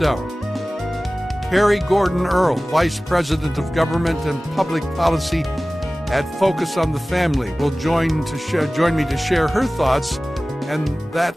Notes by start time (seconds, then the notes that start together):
Already playing: B3
0.04 G#1 G#3 A#3 D#4 F#4 B4 A#5, kick, closed hi-hat
0.11 B3
0.17 closed hi-hat
0.30 closed hi-hat
0.42 G#2 D#5, closed hi-hat
0.55 B3 D#4 F#4 A#4, snare
0.67 D#4 F#4 A#4, closed hi-hat
0.79 G#1 B3 D#4 F#4 A#4 F5, closed hi-hat
0.93 snare, closed hi-hat
1.04 G#1 D#4 F#4 A#4 F#5, kick, closed hi-hat
1.18 closed hi-hat
1.30 F#1, kick, closed hi-hat
1.43 D#4 F#4 A#4, kick, closed hi-hat
1.54 A#1 D#5, snare
1.68 snare, closed hi-hat
1.80 C2 D#4 F#4 B4, kick, open hi-hat
1.93 closed hi-hat
2.05 C#2 C#3 B3 D#4 F#4 G#4 C#5, kick, closed hi-hat
2.18 closed hi-hat
2.31 B3 D#4 F#4 G#4 B4, kick, closed hi-hat
2.44 C#3 B3 D#4 F#4 G#4, closed hi-hat
2.57 snare
2.68 F#4 G#4 B4, closed hi-hat
2.81 G#2, kick, closed hi-hat
2.94 snare, closed hi-hat
3.06 C#2 F#4 G#4 B4, closed hi-hat
3.19 closed hi-hat
3.31 G#1, kick, snare, closed hi-hat
3.44 C#2 F#4 G#4 B4, closed hi-hat
3.56 D2 D3 F3 G#3 B3 E4 F4 G#4, high tom
3.70 B1
3.82 F4 G#4 B4, mid tom
3.94 D2, floor tom
4.06 D#2 A#2 D#3 A#3 C#4 F4 G#4 A#4, kick, crash
4.19 closed hi-hat
4.31 closed hi-hat
4.44 D#3 B4, closed hi-hat
4.56 A#3 C#4 F4 A#4, snare
4.69 C#4 D#4 G#4, closed hi-hat
4.81 D#2 A#3 C#4 F4 G#4 C#5, closed hi-hat
4.95 snare, closed hi-hat
5.07 D#2 C#4 D#4 G#4 D#5, kick, closed hi-hat
5.19 closed hi-hat
5.32 C#2, kick, closed hi-hat
5.44 C#4 D#4 G#4, kick, closed hi-hat
5.58 F2, snare
5.70 closed hi-hat
5.82 D2 C#4 D#4 A#4, kick, snare, open hi-hat
5.95 closed hi-hat
6.07 D#2 A#3 C#4 F4 G#4 G#5, kick, closed hi-hat
6.20 closed hi-hat
6.32 A#3 C#4 F4 G#4, closed hi-hat
6.44 D#3 A#3 C#4 F4 G#4, closed hi-hat
6.59 snare
6.71 C#4 D#4 A#4, closed hi-hat
6.83 A#2, kick, closed hi-hat
6.96 snare, closed hi-hat
7.08 D#2 C#4 D#4 A#4, closed hi-hat
7.21 closed hi-hat
7.34 A#1, kick, snare, closed hi-hat
7.47 C#4 D#4 A#4, closed hi-hat
7.58 D#2 B3 C#4 G4 A#4, snare
7.72 snare, closed hi-hat
7.84 G1 C#4 G4 B4, snare, open hi-hat
7.97 closed hi-hat
8.09 G#1 G#3 B3 D#4 F#4 B4 A#5, kick, closed hi-hat
8.22 closed hi-hat
8.35 closed hi-hat
8.47 G#2 D#5, closed hi-hat
8.60 B3 D#4 F#4 A#4, snare
8.73 D#4 F#4 A#4, closed hi-hat
8.84 G#1 B3 D#4 F#4 A#4 F5, closed hi-hat
8.99 snare, closed hi-hat
9.11 G#1 D#4 F#4 A#4 F#5, kick, closed hi-hat
9.23 closed hi-hat
9.36 F#1, kick, snare, closed hi-hat
9.48 D#4 F#4 A#4, kick, closed hi-hat
9.61 A#1 A#4, snare
9.74 snare, closed hi-hat
9.86 C2 D#4 F#4 A#4, kick, snare, open hi-hat
9.99 closed hi-hat
10.10 C#2 C#3 B3 D#4 F#4 G#4, kick, closed hi-hat
10.14 C#5
10.24 closed hi-hat
10.36 B3 D#4 F#4 G#4, kick, closed hi-hat
10.40 G#4
10.48 C#3 B3 D#4 F#4 B4, closed hi-hat
10.62 snare
10.74 B3 D#4 G#4, closed hi-hat
10.86 G#2, kick, closed hi-hat
11.00 closed hi-hat
11.12 B3 D#4 G#4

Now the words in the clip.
hour, Carrie Gordon Earl, Vice President of Government and Public Policy at Focus on the Family, will join to join me to share her thoughts and that